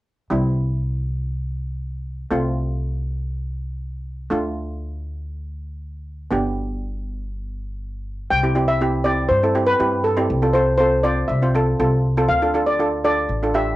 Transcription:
0.30 2.27 C2 medium
0.30 2.27 G3 medium
0.30 2.27 C4 soft
0.30 2.28 E4 medium
2.31 4.27 C2 medium
2.31 4.27 A3 medium
2.31 4.27 C4 medium
2.31 4.28 F4 medium
4.30 6.27 D2 medium
4.30 6.27 A3 medium
4.30 6.27 D4 medium
4.30 6.27 F4 medium
6.31 8.27 G1 medium
6.31 8.26 B3 medium
6.31 8.27 D4 medium
6.31 8.27 G4 medium
8.30 9.27 C2 medium
8.30 8.66 G5 medium
8.43 8.51 C4 medium
8.43 8.51 E4 soft
8.43 8.51 G4 medium
8.55 8.71 C4 medium
8.55 8.71 E4 medium
8.55 8.71 G4 medium
8.68 9.06 E5 medium
8.81 8.96 C4 medium
8.81 8.96 E4 medium
8.81 8.96 G4 medium
9.04 9.28 C4 medium
9.04 9.28 E4 medium
9.04 9.28 G4 medium
9.04 9.31 D5 medium
9.29 9.77 G2 medium
9.29 9.68 C5 medium
9.43 9.50 C4 medium
9.43 9.51 E4 medium
9.43 9.51 A4 medium
9.55 9.70 C4 medium
9.55 9.71 E4 medium
9.55 9.71 G4 medium
9.67 10.06 B4 medium
9.80 10.27 G2 medium
9.80 10.02 C4 medium
9.80 10.03 E4 medium
9.80 10.03 G4 medium
10.04 10.56 A4 medium
10.17 10.30 C4 medium
10.17 10.30 E4 medium
10.17 10.30 G4 medium
10.30 11.26 C2 medium
10.42 10.50 C4 medium
10.42 10.50 F4 medium
10.42 10.50 A4 medium
10.53 10.70 C4 medium
10.53 10.70 F4 medium
10.53 10.70 A4 medium
10.53 10.76 C5 medium
10.78 10.95 C4 medium
10.78 10.95 F4 medium
10.78 10.95 A4 medium
10.78 11.02 C5 medium
11.03 11.27 C4 medium
11.03 11.27 F4 medium
11.03 11.27 C5 medium
11.03 11.27 D5 medium
11.28 11.76 C2 medium
11.28 12.00 E5 medium
11.42 11.50 C4 medium
11.42 11.50 F4 medium
11.42 11.50 C5 medium
11.55 11.70 C4 medium
11.55 11.70 F4 medium
11.55 11.70 A4 medium
11.80 12.26 C2 medium
11.80 12.02 C4 medium
11.80 12.02 F4 medium
11.80 12.02 A4 medium
12.17 12.29 C4 medium
12.17 12.30 F4 medium
12.17 12.30 A4 medium
12.29 13.25 D2 medium
12.29 12.68 F5 medium
12.42 12.49 D4 medium
12.42 12.50 F4 medium
12.42 12.50 A4 medium
12.54 12.69 D4 medium
12.54 12.70 F4 medium
12.54 12.70 A4 medium
12.67 13.03 D5 medium
12.79 12.95 D4 medium
12.79 12.95 F4 medium
12.79 12.95 A4 medium
13.05 13.27 D4 medium
13.05 13.27 F4 medium
13.05 13.27 A4 medium
13.05 13.56 D5 medium
13.29 13.75 A1 medium
13.43 13.50 D4 medium
13.43 13.50 F4 medium
13.43 13.50 A4 medium
13.54 13.69 D4 medium
13.54 13.69 F4 medium
13.54 13.69 G4 medium
13.54 13.76 E5 medium

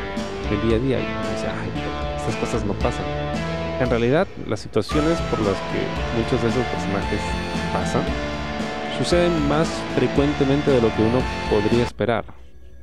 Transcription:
0.00 0.40 G1 loud
0.00 0.43 G2 loud
0.00 0.44 G3 loud
0.17 snare loud
0.17 crash medium
0.44 0.68 D2 loud
0.44 0.70 D3 loud
0.44 0.70 D4 loud
0.44 kick medium
0.69 3.82 E4 medium
0.69 3.83 A4 medium
0.69 3.84 C5 medium
0.69 kick loud
0.69 crash medium
0.97 1.46 A1 loud
0.97 1.49 A2 medium
0.97 1.50 A3 loud
1.23 snare loud
1.23 crash medium
1.50 1.74 A1 medium
1.50 1.71 A2 medium
1.74 2.24 D2 medium
1.74 2.28 D3 loud
1.74 2.29 D4 loud
1.74 crash medium
2.02 kick medium
2.28 2.53 A1 loud
2.28 2.54 A2 loud
2.28 2.55 A3 loud
2.28 snare loud
2.28 crash medium
2.54 2.79 A1 medium
2.54 2.77 A2 medium
2.54 kick medium
2.80 3.30 D2 loud
2.80 3.33 D3 loud
2.80 3.34 D4 loud
2.80 kick loud
2.80 crash medium
3.34 3.83 E2 loud
3.34 3.87 E3 loud
3.34 3.87 E4 loud
3.34 snare loud
3.34 crash medium
3.85 kick loud
3.85 crash loud
4.90 5.13 A1 loud
4.90 5.41 A2 loud
4.90 5.43 E3 loud
4.90 5.21 A3 loud
4.90 5.66 E5 loud
4.90 kick loud
4.90 crash loud
4.90 crash medium
4.94 5.18 C4 loud
4.94 5.15 E4 loud
5.17 5.39 C2 medium
5.17 5.45 C4 medium
5.17 5.47 E4 medium
5.17 kick medium
5.17 crash medium
5.21 5.45 A3 medium
5.30 snare soft
5.42 5.87 A1 medium
5.42 5.94 A2 loud
5.42 5.95 E3 medium
5.42 5.74 A3 loud
5.42 snare loud
5.42 crash medium
5.47 5.72 C4 loud
5.47 5.69 E4 loud
5.69 5.97 C4 medium
5.69 5.95 E4 medium
5.69 crash medium
5.75 5.97 A3 medium
5.95 6.39 D2 loud
5.95 6.48 D3 loud
5.95 6.51 A3 loud
5.95 6.52 D4 loud
5.95 6.76 F5 loud
5.95 kick loud
5.95 crash loud
6.00 6.53 F4 loud
6.23 crash medium
6.49 6.71 D2 medium
6.49 7.00 D3 medium
6.49 6.79 A3 medium
6.49 6.77 D4 medium
6.49 snare loud
6.49 crash medium
6.54 6.74 F4 medium
6.74 6.97 F2 loud
6.74 7.01 D4 medium
6.74 7.00 F4 medium
6.74 7.82 A5 loud
6.74 crash medium
6.80 7.02 A3 medium
7.01 7.44 F1 loud
7.01 7.53 F3 loud
7.01 7.32 A3 loud
7.01 7.29 C4 loud
7.01 kick loud
7.01 crash medium
7.06 7.26 F4 loud
7.28 7.56 C4 medium
7.28 7.57 F4 medium
7.28 kick medium
7.28 crash medium
7.32 7.55 A3 medium
7.41 snare soft
7.54 7.96 E2 medium
7.54 8.05 F3 loud
7.54 7.85 A3 loud
7.54 7.82 C4 loud
7.54 snare loud
7.54 crash medium
7.58 7.79 F4 loud
7.81 8.06 C4 medium
7.81 8.05 F4 medium
7.81 8.06 G5 loud
7.81 snare soft
7.81 crash medium
7.85 8.09 A3 medium
8.07 8.49 D2 loud
8.07 8.58 D3 loud
8.07 8.61 A3 loud
8.07 8.62 D4 loud
8.07 8.81 F5 medium
8.07 kick loud
8.07 crash medium
8.12 8.63 F4 loud
8.33 crash medium
8.59 9.02 A2 medium
8.59 9.10 D3 medium
8.59 8.90 A3 medium
8.59 snare loud
8.59 crash medium
8.63 8.87 D4 medium
8.63 8.84 F4 medium
8.85 9.11 D4 medium
8.85 9.10 F4 medium
8.85 crash medium
8.90 9.14 A3 medium
9.11 9.32 A1 loud
9.11 9.61 A2 loud
9.11 9.64 E3 loud
9.11 9.41 A3 loud
9.11 9.85 E5 loud
9.11 kick loud
9.11 crash medium
9.15 9.39 C4 loud
9.15 9.36 E4 loud
9.37 9.59 C2 medium
9.37 9.65 C4 medium
9.37 9.67 E4 medium
9.37 kick medium
9.37 crash medium
9.42 9.65 A3 medium
9.52 snare soft
9.63 10.06 A1 loud
9.63 10.14 A2 loud
9.63 10.15 E3 loud
9.63 9.94 A3 loud
9.63 9.91 C4 loud
9.63 snare loud
9.63 crash medium
9.68 9.89 E4 loud
9.90 10.15 C4 medium
9.90 10.14 E4 medium
9.90 snare soft
9.90 crash medium
9.94 10.17 A3 medium
10.15 10.58 D2 loud
10.15 10.67 D3 loud
10.15 10.70 A3 loud
10.15 10.97 F5 loud
10.15 kick loud
10.15 crash medium
10.19 10.71 D4 loud
10.19 10.72 F4 loud
10.42 crash medium
10.67 10.88 D2 loud
10.67 11.18 D3 medium
10.67 10.99 A3 medium
10.67 snare loud
10.67 crash medium
10.72 10.96 D4 medium
10.72 10.93 F4 medium
10.94 11.15 F2 loud
10.94 11.20 D4 medium
10.94 11.19 F4 medium
10.94 11.89 A5 loud
10.94 crash medium
10.99 11.21 A3 medium
11.20 11.62 F1 loud
11.20 11.72 F3 loud
11.20 11.51 A3 loud
11.20 kick loud
11.20 crash loud
11.24 11.48 C4 medium
11.24 11.45 F4 loud
11.45 11.76 F4 medium
11.45 kick medium
11.45 crash medium
11.50 11.75 A3 medium
11.50 11.75 C4 medium
11.71 11.89 D2 medium
11.71 11.89 F3 medium
11.71 11.89 A3 loud
11.71 snare loud
11.71 crash medium
11.76 11.89 C4 loud
11.76 11.89 F4 loud

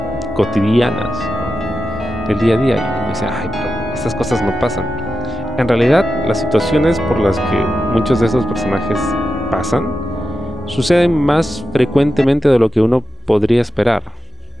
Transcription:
0.00 0.36 B3 soft
0.00 0.42 C#5 soft
0.00 0.41 E5 medium
0.43 0.75 A3 medium
0.43 0.81 C#5 medium
0.82 1.14 G#3 soft
0.82 1.20 D#5 medium
1.20 1.52 E3 medium
1.20 1.59 E5 medium
1.61 1.92 G#3 soft
1.61 1.98 E5 medium
2.00 2.31 A3 soft
2.00 2.37 D#5 medium
2.40 2.70 B3 soft
2.40 2.76 E5 medium
2.77 3.08 C#4 soft
2.77 5.79 C5 soft
2.77 3.50 F#5 medium
3.15 3.46 C4 soft
3.53 3.84 D#4 medium
3.53 4.27 G#5 medium
3.92 4.23 C#4 medium
4.31 4.61 D#4 medium
4.31 5.41 F#5 medium
4.68 4.99 C#4 medium
5.07 5.37 C4 medium
5.44 5.75 D#4 medium
5.81 6.12 C#4 medium
5.81 7.31 G#4 soft
5.81 6.55 E5 medium
6.23 6.52 G#3 medium
6.60 6.91 E3 medium
6.60 6.96 B4 medium
6.99 7.29 G#3 medium
6.99 7.35 C#5 medium
7.37 7.67 F#3 medium
7.37 8.10 A4 soft
7.37 8.51 D#5 loud
7.74 8.06 D#3 medium
8.14 8.46 G#3 medium
8.14 8.91 G#4 soft
8.56 8.88 C4 medium
8.56 8.94 D#5 medium
8.95 9.28 C#4 medium
8.95 12.15 G#4 soft
8.95 11.33 C#5 medium
9.35 9.67 B3 soft
9.74 10.07 G#3 medium
10.14 10.47 A3 soft
10.56 10.89 G#3 soft
10.95 11.28 B3 soft
11.37 11.70 A3 soft
11.77 12.10 B3 soft
12.19 12.25 C#4 medium
12.19 12.25 E5 medium

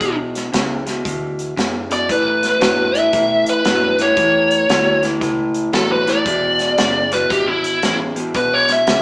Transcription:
0.00 0.52 B1 medium
0.00 0.49 E2 medium
0.00 0.49 B2 medium
0.00 0.16 G#4 loud
0.00 kick loud
0.00 closed hi-hat medium
0.35 snare soft
0.35 closed hi-hat medium
0.52 1.04 C#2 medium
0.52 0.83 E2 medium
0.52 0.83 C#3 medium
0.52 snare loud
0.52 closed hi-hat medium
0.86 1.03 E2 medium
0.86 1.03 B2 medium
0.86 snare soft
0.86 closed hi-hat medium
1.05 1.56 D2 medium
1.05 1.53 E2 medium
1.05 1.53 B2 medium
1.05 kick loud
1.05 closed hi-hat medium
1.39 closed hi-hat medium
1.57 1.87 E2 medium
1.57 2.08 F#2 medium
1.57 1.87 C#3 medium
1.57 kick medium
1.57 snare medium
1.57 closed hi-hat medium
1.90 2.07 E2 medium
1.90 2.08 B2 medium
1.90 2.11 D5 medium
1.90 closed hi-hat medium
2.09 2.57 A2 medium
2.09 2.60 A2 medium
2.09 2.58 E3 medium
2.09 2.61 B4 medium
2.09 kick loud
2.09 closed hi-hat medium
2.43 snare soft
2.43 closed hi-hat medium
2.60 3.12 G2 medium
2.60 2.91 A2 medium
2.60 2.91 F#3 medium
2.60 2.98 B4 medium
2.60 snare loud
2.60 closed hi-hat medium
2.93 3.11 A2 medium
2.93 3.12 E3 medium
2.93 closed hi-hat medium
2.98 3.47 E5 medium
3.13 3.62 A2 medium
3.13 3.44 B2 medium
3.13 3.62 E3 medium
3.13 kick loud
3.13 snare soft
3.13 closed hi-hat medium
3.46 3.99 B4 medium
3.46 muted fingered electric bass stroke soft
3.46 closed hi-hat medium
3.65 4.16 G2 medium
3.65 3.95 A2 medium
3.65 3.95 F#3 medium
3.65 snare loud
3.65 closed hi-hat medium
3.98 4.15 A2 medium
3.98 4.16 E3 medium
3.98 5.02 C#5 medium
3.98 snare soft
3.98 closed hi-hat medium
4.17 4.68 E2 medium
4.17 4.66 A2 medium
4.17 4.66 E3 loud
4.17 kick loud
4.17 closed hi-hat medium
4.51 closed hi-hat medium
4.69 5.20 D2 medium
4.69 4.99 A2 medium
4.69 5.00 F#3 medium
4.69 snare loud
4.69 closed hi-hat medium
5.02 5.20 A2 medium
5.02 5.20 E3 medium
5.02 snare soft
5.02 closed hi-hat medium
5.21 5.72 C#2 medium
5.21 5.70 A2 medium
5.21 5.70 E3 medium
5.21 kick loud
5.21 snare soft
5.21 closed hi-hat medium
5.54 closed hi-hat medium
5.73 6.24 A1 medium
5.73 6.03 A2 medium
5.73 6.03 F#3 loud
5.73 5.91 A4 loud
5.73 kick medium
5.73 snare loud
5.73 closed hi-hat medium
5.92 6.08 B4 medium
6.06 6.24 A2 medium
6.06 6.24 E3 medium
6.06 7.10 D5 medium
6.06 snare soft
6.06 closed hi-hat medium
6.26 6.77 E1 medium
6.26 6.74 E2 medium
6.26 6.75 B2 loud
6.26 kick loud
6.26 closed hi-hat medium
6.59 snare soft
6.59 closed hi-hat medium
6.78 7.29 F#1 medium
6.78 7.08 E2 medium
6.78 7.08 C#3 medium
6.78 snare loud
6.78 closed hi-hat medium
7.11 7.28 E2 medium
7.11 7.28 B2 medium
7.11 7.30 B4 medium
7.11 snare soft
7.11 closed hi-hat medium
7.30 7.81 G#1 medium
7.30 7.78 E2 medium
7.30 7.79 B2 medium
7.30 7.47 G4 medium
7.30 kick loud
7.30 snare soft
7.30 closed hi-hat medium
7.47 7.98 E4 medium
7.64 closed hi-hat medium
7.83 8.34 A1 medium
7.83 8.13 E2 medium
7.83 8.13 C#3 medium
7.83 snare medium
7.83 closed hi-hat medium
8.16 8.33 E2 medium
8.16 8.33 B2 medium
8.16 closed hi-hat medium
8.34 8.85 B1 medium
8.34 8.83 E2 medium
8.34 8.84 B2 medium
8.34 8.54 B4 medium
8.34 kick loud
8.34 closed hi-hat medium
8.54 8.70 C#5 medium
8.68 9.01 E5 medium
8.68 snare soft
8.68 closed hi-hat medium
8.87 9.01 C#2 medium
8.87 9.01 E2 medium
8.87 9.01 C#3 medium
8.87 snare loud
8.87 closed hi-hat medium

